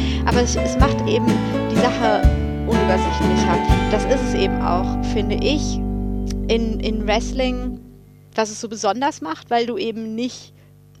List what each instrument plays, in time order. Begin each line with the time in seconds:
Already playing: upright bass D2, steel-string acoustic guitar C3 D3
0.31 steel-string acoustic guitar B2, snare, ride
0.56 resonator guitar played with a steel bar C5 E5, ride
0.79 upright bass A1, steel-string acoustic guitar A2, resonator guitar played with a steel bar A4 C#5, kick, ride
1.27 steel-string acoustic guitar E3 G3 C#4 E4, snare, ride
1.51 steel-string acoustic guitar C#4 E4, resonator guitar played with a steel bar A4 C#5
1.75 steel-string acoustic guitar E3 G3 C#4 E4, resonator guitar played with a steel bar E5, snare, ride
1.79 resonator guitar played with a steel bar C#5
2.00 resonator guitar played with a steel bar D5 F#5, ride
2.23 upright bass D2, steel-string acoustic guitar D3, kick, ride
2.71 steel-string acoustic guitar D3 A3 D4 F#4, clean electric guitar E4, snare
2.88 snare
2.97 steel-string acoustic guitar D4 F#4, clean electric guitar A4
3.04 snare
3.10 clean electric guitar B4
3.20 steel-string acoustic guitar D3 A3 D4 F#4, snare
3.37 snare
3.44 clean electric guitar G4
3.53 snare
3.68 upright bass G1, steel-string acoustic guitar G2 B2 D3 G3 B3 G4, clean electric guitar G4, resonator guitar played with a steel bar G5, kick, crash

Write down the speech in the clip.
aber es, es macht eben die Sache unübersichtlicher. Das ist es eben auch, finde ich, in, in Wrestling, was es so besonders macht, weil du eben nicht,